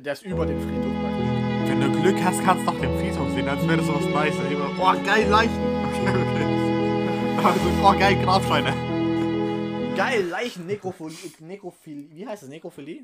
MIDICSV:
0, 0, Header, 1, 5, 480
1, 0, Start_track
1, 0, Key_signature, 4, "major"
1, 0, Tempo, 840336
1, 183, Time_signature, 6, 3, 24, 8
1, 1139, Tempo, 801068
1, 4499, Tempo, 841515
1, 4979, Tempo, 892857
1, 5940, End_track
2, 0, Start_track
2, 0, Title_t, "Violin"
2, 0, Program_c, 0, 40
2, 186, Note_on_c, 0, 71, 34
2, 1612, Note_on_c, 0, 73, 39
2, 1621, Note_off_c, 0, 71, 0
2, 3052, Note_off_c, 0, 73, 0
2, 3062, Note_on_c, 0, 71, 46
2, 5809, Note_off_c, 0, 71, 0
2, 5940, End_track
3, 0, Start_track
3, 0, Title_t, "Violin"
3, 0, Program_c, 1, 40
3, 180, Note_on_c, 1, 68, 32
3, 1592, Note_off_c, 1, 68, 0
3, 1619, Note_on_c, 1, 69, 34
3, 3032, Note_off_c, 1, 69, 0
3, 3061, Note_on_c, 1, 68, 43
3, 5808, Note_off_c, 1, 68, 0
3, 5940, End_track
4, 0, Start_track
4, 0, Title_t, "Grand piano"
4, 0, Program_c, 2, 0
4, 177, Note_on_c, 2, 40, 32
4, 303, Control_c, 2, 64, 127
4, 432, Note_on_c, 2, 59, 27
4, 671, Note_on_c, 2, 47, 28
4, 812, Note_off_c, 2, 59, 0
4, 912, Note_on_c, 2, 64, 29
4, 1047, Note_off_c, 2, 47, 0
4, 1143, Note_on_c, 2, 68, 30
4, 1288, Note_off_c, 2, 64, 0
4, 1383, Note_on_c, 2, 59, 26
4, 1524, Note_off_c, 2, 68, 0
4, 1590, Note_off_c, 2, 40, 0
4, 1613, Note_on_c, 2, 40, 37
4, 1619, Note_off_c, 2, 59, 0
4, 1628, Control_c, 2, 64, 0
4, 1741, Control_c, 2, 64, 127
4, 1857, Note_on_c, 2, 61, 31
4, 2098, Note_on_c, 2, 52, 30
4, 2243, Note_off_c, 2, 61, 0
4, 2343, Note_on_c, 2, 66, 31
4, 2482, Note_off_c, 2, 52, 0
4, 2587, Note_on_c, 2, 69, 33
4, 2722, Note_off_c, 2, 66, 0
4, 2819, Note_on_c, 2, 61, 33
4, 2964, Note_off_c, 2, 69, 0
4, 3029, Note_off_c, 2, 40, 0
4, 3057, Note_off_c, 2, 61, 0
4, 3061, Note_on_c, 2, 40, 39
4, 3064, Control_c, 2, 64, 0
4, 3162, Control_c, 2, 64, 127
4, 3307, Note_on_c, 2, 59, 34
4, 3541, Note_on_c, 2, 47, 32
4, 3685, Note_off_c, 2, 59, 0
4, 3777, Note_on_c, 2, 64, 37
4, 3921, Note_off_c, 2, 47, 0
4, 4015, Note_on_c, 2, 68, 38
4, 4159, Note_off_c, 2, 64, 0
4, 4258, Note_on_c, 2, 59, 29
4, 4401, Note_off_c, 2, 68, 0
4, 4478, Note_off_c, 2, 40, 0
4, 4493, Note_on_c, 2, 40, 40
4, 4509, Control_c, 2, 64, 0
4, 4588, Control_c, 2, 64, 127
4, 4643, Note_off_c, 2, 59, 0
4, 4737, Note_on_c, 2, 47, 31
4, 4982, Note_on_c, 2, 59, 34
4, 5120, Note_off_c, 2, 47, 0
4, 5219, Note_on_c, 2, 64, 34
4, 5358, Note_off_c, 2, 59, 0
4, 5459, Note_on_c, 2, 68, 33
4, 5603, Note_off_c, 2, 64, 0
4, 5705, Note_on_c, 2, 59, 25
4, 5849, Note_off_c, 2, 68, 0
4, 5915, Note_off_c, 2, 40, 0
4, 5940, Note_off_c, 2, 59, 0
4, 5940, End_track
5, 0, Start_track
5, 0, Title_t, "Cello"
5, 0, Program_c, 3, 42
5, 177, Note_on_c, 3, 56, 32
5, 1590, Note_off_c, 3, 56, 0
5, 1627, Note_on_c, 3, 54, 35
5, 3036, Note_off_c, 3, 54, 0
5, 3054, Note_on_c, 3, 56, 42
5, 5805, Note_off_c, 3, 56, 0
5, 5940, End_track
0, 0, End_of_file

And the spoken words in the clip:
der ist über dem Friedhof praktisch. wenn du Glück hast, kannst du nach dem Friedhof sehen, als wäre das sowas Nice. Junge, oh, geil, Leichen. Okay, okay. ist- Oh, geil, Grabsteine. Geil, Leichen, Nekrophilie, Nekrophilie, wie heißt das, Nekrophilie?